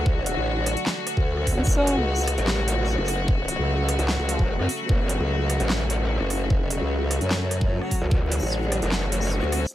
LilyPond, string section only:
\new Staff \with { instrumentName = "String section" } { \clef bass \time 4/4 \key fis \minor \tempo 4 = 149 << { fis'1~ | fis'1~ | fis'1~ | fis'1~ |
fis'1 | fis'1 | } \\ { <d fis a>1 | <cis fis a>1~ | <cis fis a>1~ | <cis fis a>1~ |
<cis fis a>1 | <d fis a>1 | } >> }